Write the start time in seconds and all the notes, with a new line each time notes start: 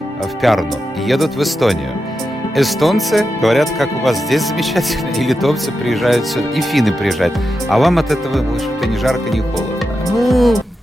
Already playing: C3 G3 C4 D4 G4
0.22 G4, shaker
0.47 D4
0.72 C4, shaker
0.96 G3
1.21 C4, shaker
1.46 E3 E4 A4
1.70 G3, shaker
1.95 A3
2.19 C4, shaker
2.44 A3
2.68 G3, shaker
2.93 E3
3.17 G3, shaker
3.42 D3 E3
3.66 F3, shaker
3.91 A3
4.16 D4, shaker
4.40 A3
4.65 F3, shaker
4.89 E3
5.14 F3, shaker
5.39 G3 A#3 G4 A#4
5.63 A#3, shaker
5.88 D4
6.12 G4, shaker
6.37 D4
6.62 G5, shaker
6.86 G4
7.11 A#3, shaker
7.35 D3 G3 C4 C5, kick
7.60 C4, shaker
7.85 D4, kick, cross-stick
8.09 G4, shaker
8.34 D4, kick
8.59 C4, shaker
8.83 G3, kick, cross-stick
9.08 C4, shaker
9.32 E3 A3 G4, kick
9.57 G3, shaker
9.81 A3, kick, cross-stick
10.06 C4, shaker
10.31 A3, kick
10.55 G3, shaker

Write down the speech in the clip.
в Пярну, и едут в Эстонию эстонцы говорят, как у вас здесь замечательно, и литовцы приезжают сюда, и финны приезжают. А вам от этого, в общем-то, ни жарко, ни холодно. Ну,